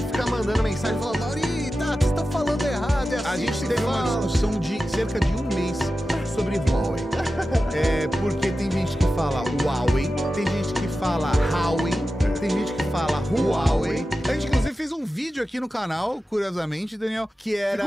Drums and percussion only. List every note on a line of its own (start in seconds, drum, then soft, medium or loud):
0.13 cross-stick medium
0.13 shaker soft
0.26 cross-stick medium
0.26 closed hi-hat medium
0.26 shaker medium
0.42 shaker soft
0.55 kick medium
0.55 cross-stick medium
0.55 closed hi-hat soft
0.55 shaker soft
0.72 shaker soft
0.85 closed hi-hat medium
0.85 shaker medium
1.02 shaker medium
1.13 cross-stick medium
1.13 closed hi-hat soft
1.13 shaker soft
1.32 shaker soft
1.43 cross-stick medium
1.43 closed hi-hat medium
1.43 shaker medium
1.59 shaker soft
1.72 closed hi-hat soft
1.72 shaker soft
1.87 shaker soft
2.01 kick loud
2.01 closed hi-hat medium
2.01 shaker medium
2.18 shaker medium
2.31 closed hi-hat soft
2.31 shaker soft
2.46 cross-stick medium
2.46 shaker soft
2.59 cross-stick medium
2.59 closed hi-hat medium
2.59 shaker medium
2.76 shaker soft
2.89 kick loud
2.89 closed hi-hat soft
2.89 shaker soft
3.05 shaker medium
3.19 closed hi-hat medium
3.19 shaker medium
3.36 shaker medium
3.47 cross-stick medium
3.47 closed hi-hat soft
3.47 shaker soft
3.65 shaker medium
3.77 cross-stick medium
3.77 closed hi-hat medium
3.77 shaker medium
3.93 shaker soft
4.06 closed hi-hat soft
4.06 shaker soft
4.22 shaker soft
4.35 kick loud
4.35 closed hi-hat medium
4.35 shaker medium
4.52 shaker soft
4.65 closed hi-hat soft
4.65 shaker soft
4.79 cross-stick medium
4.79 shaker soft
4.93 cross-stick medium
4.93 closed hi-hat medium
4.93 shaker medium
5.09 shaker soft
5.22 kick loud
5.22 cross-stick medium
5.22 closed hi-hat soft
5.22 shaker soft
5.37 shaker medium
5.51 closed hi-hat medium
5.51 shaker medium
5.68 shaker soft
5.80 cross-stick medium
5.80 closed hi-hat soft
5.80 shaker soft
5.98 shaker soft
6.09 cross-stick medium
6.09 closed hi-hat medium
6.09 shaker medium
6.25 shaker soft
6.39 closed hi-hat soft
6.39 shaker soft
6.54 shaker soft
6.67 kick loud
6.67 closed hi-hat medium
6.67 shaker medium
6.84 shaker medium
6.98 closed hi-hat soft
6.98 shaker soft
7.11 cross-stick medium
7.11 shaker soft
7.25 cross-stick medium
7.25 closed hi-hat medium
7.25 shaker medium
7.42 shaker medium
7.55 kick loud
7.55 closed hi-hat medium
7.55 shaker soft
7.71 shaker medium
7.83 kick medium
7.83 closed hi-hat medium
7.83 shaker medium
8.00 shaker medium
8.12 cross-stick medium
8.12 closed hi-hat soft
8.12 shaker soft
8.30 shaker soft
8.42 cross-stick medium
8.42 closed hi-hat medium
8.42 shaker medium
8.59 shaker soft
8.71 closed hi-hat soft
8.71 shaker soft
8.87 shaker soft
9.01 kick loud
9.01 closed hi-hat medium
9.01 shaker medium
9.18 shaker soft
9.31 closed hi-hat soft
9.31 shaker soft
9.45 cross-stick medium
9.45 shaker soft
9.59 cross-stick medium
9.59 closed hi-hat medium
9.59 shaker medium
9.75 shaker medium
9.88 kick loud
9.88 cross-stick medium
9.88 closed hi-hat soft
9.88 shaker medium
10.04 shaker medium
10.18 closed hi-hat medium
10.18 shaker medium
10.34 shaker soft
10.45 cross-stick medium
10.45 closed hi-hat soft
10.45 shaker soft
10.64 shaker medium
10.75 cross-stick medium
10.75 closed hi-hat medium
10.75 shaker medium
10.92 shaker soft
11.05 closed hi-hat soft
11.05 shaker soft
11.20 shaker soft
11.33 kick loud
11.33 closed hi-hat medium
11.33 shaker medium
11.50 shaker medium
11.63 closed hi-hat soft
11.63 shaker soft
11.78 cross-stick medium
11.78 shaker soft
11.91 cross-stick medium
11.91 closed hi-hat medium
11.91 shaker medium
12.07 shaker medium
12.20 kick loud
12.20 closed hi-hat medium
12.20 shaker soft
12.35 shaker medium
12.49 closed hi-hat medium
12.49 shaker medium
12.67 shaker medium
12.78 cross-stick medium
12.78 closed hi-hat soft
12.78 shaker soft
12.97 shaker soft
13.08 cross-stick medium
13.08 closed hi-hat medium
13.08 shaker medium
13.24 shaker soft
13.37 closed hi-hat soft
13.37 shaker soft
13.53 shaker soft
13.66 kick loud
13.66 closed hi-hat medium
13.66 shaker medium
13.83 shaker medium
13.97 closed hi-hat soft
13.97 shaker soft
14.11 cross-stick medium
14.11 shaker soft
14.24 cross-stick medium
14.24 closed hi-hat medium
14.24 shaker medium
14.40 shaker soft
14.53 kick loud
14.53 cross-stick medium
14.53 closed hi-hat medium
14.53 shaker soft